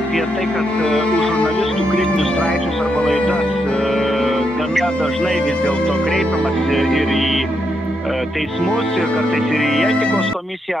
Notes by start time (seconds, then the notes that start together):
Already playing: C2 A3 F4 G4
0.67 D2 F4 A4
1.71 G3 F4 D5
2.22 F3 C4
2.70 A3 D4 B4
3.21 G3
3.67 A3 E4 A4
4.17 B3 F4
4.62 E2 C4 C5
4.66 A3
5.13 D4
5.61 G3 E4
6.09 A4
6.55 C4 G4
7.04 A3
7.53 G3
8.47 A2 C4 E4 A4
9.01 B3 D4
9.54 C4 E5
10.05 G3 C4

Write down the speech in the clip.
apie tai, kad uh, už žurnalistų kritinius straipsnius arba laidas uh, gana dažnai vis dėlto kreipiamasi ir į uh, E, teismus ir kartais ir į etikos komisiją